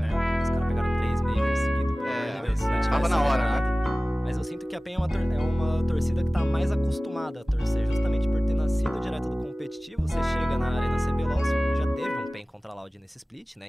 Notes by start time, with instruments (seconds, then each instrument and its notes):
0.09 fingered electric bass E1, vibraphone G#3 B3 E4 F#4 B4, muted trumpet E4
0.38 vibraphone G#3 B3 E4 F#4 B4
0.59 muted trumpet F#4
0.71 muted trumpet G#4
1.23 muted trumpet B4
1.35 fingered electric bass C#2, vibraphone B3 C#4 E4 G#4, muted trumpet C#5
1.39 vibraphone C#5
1.84 muted trumpet C#5
1.97 muted trumpet B4
2.48 fingered electric bass G#1
2.59 fingered electric bass A1, vibraphone A3 C#4 E4 F#4 C#5, muted trumpet A4
2.90 vibraphone A3 C#4 E4 F#4 C#5
3.09 muted trumpet F#4
3.84 fingered electric bass B1, vibraphone D#4 F#4 B4
4.98 fingered electric bass D#2
5.09 fingered electric bass E1, vibraphone G#3 B3 E4 F#4 B4
5.39 vibraphone G#3 B3 E4 F#4 B4
6.35 fingered electric bass C#2, vibraphone B3 C#4 E4 G#4
6.39 vibraphone C#5
7.48 fingered electric bass G#1
7.59 fingered electric bass A1, vibraphone A3 C#4 E4 F#4 C#5
7.90 vibraphone A3 C#4 E4 F#4 C#5
8.85 fingered electric bass B1, vibraphone D#4 F#4 B4
9.98 fingered electric bass D#2
10.09 fingered electric bass E1, vibraphone G#3 B3 E4 F#4 B4, muted trumpet E4
10.39 vibraphone G#3 B3 E4 F#4 B4
10.59 muted trumpet F#4
10.72 muted trumpet G#4
11.24 muted trumpet B4
11.35 fingered electric bass C#2, vibraphone B3 C#4 E4 G#4, muted trumpet C#5
11.40 vibraphone C#5
11.84 muted trumpet C#5
11.97 muted trumpet B4